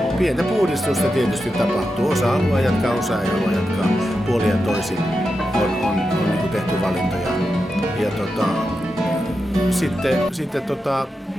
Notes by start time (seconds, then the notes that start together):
0.10 B1 B2 D4
0.38 F#3 B3 D4 F#4 D5 F#5
0.55 B3
0.68 F#2 F#4
0.83 A4 E5
0.96 F#3 B3 D4 F#4 D5 F#5
1.05 C#5
1.11 D4 A4
1.25 B1 B2 F#4 G#4
1.40 A4
1.53 B1 F#3 B3 D4 F#4 B4 D5 F#5
1.69 D4 F#4 A4 C#5
1.82 A1 F#2 B3 D5
1.97 F#4
2.10 G#1 F#3 B3 D4 F#4 A4 B4 D5 F#5
2.25 B3 D4 F#4 G#4
2.39 F#1 F#2 F#4 A4
2.55 A3 G#4
2.67 F#3 A3 C#4 F#4 C#5 F#5
2.83 A3 C#4 E4 F#4
2.96 C#2 C#3 F#4
3.12 A3
3.25 F#3 A3 C#4 F#4 A4 C#5 F#5
3.41 F#4 G#4
3.54 F#1 F#2 C#4 A4
3.69 A4 A#4
3.82 A1 F#3 A3 C#4 F#4 B4 C#5 F#5
3.98 A3 C#5
4.11 G#1 C#3 F#4
4.27 A4
4.39 F#1 F#3 A3 C#4 F#4 C#5 F#5
4.55 C#4 F#4
4.68 E1 E2 A3 G#5
4.74 B3
4.96 E3 G#3 B3 E4 F#4 E5 G#5
5.12 B3 F#4 F#5
5.25 B1 B2 E4 E5
5.41 B3 F#5
5.53 E3 G#3 B3 E4 F#4 E5 G#5
5.69 E4 A5
5.82 E1 E2 E4 G#5
5.97 B3 F#5
6.10 E3 G#3 B3 E4 F#4 E5 G#5
6.25 B3 D5
6.39 B1 B2 E4 E5
6.54 B3 G#4
6.68 E2 B3 E4 F#4 B4 E5 G#5
6.83 E4 E5
6.96 F#1 F#2 E4 F#5
7.12 E4 F5
7.25 E3 A#3 C#4 E4 F#4 C#5 E5 F#5
7.41 E4 D5
7.53 C#2 F#2 A#3 C#5
7.69 E4 B4
7.82 G#2 A#3 E4 A#4 C#5 F#5
7.97 A#3 G#4
8.11 A1 A2 C#4 A4
8.26 A4 B4
8.39 E3 B3 C#4 E4 A4 C#5 E5 B5
8.55 A3 C#5
8.68 E2 E4
8.84 A4
8.97 E3 B3 C#4 E4 A4 E5 B5
9.12 C#4 E4
9.26 B1 B2
9.54 F#3 B3 D4 F#4 D5 F#5
9.83 F#1 F#2
9.98 E5
10.11 F#3 B3 D4 F#4 D5 F#5
10.21 C#5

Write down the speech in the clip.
pientä puhdistusta tietysti tapahtuu. Osa haluaa jatkaa, osa ei halua jatkaa. Puoli ja toisin on, on, on niin tehty valintoja. Ja tota, sitten, sitten tota,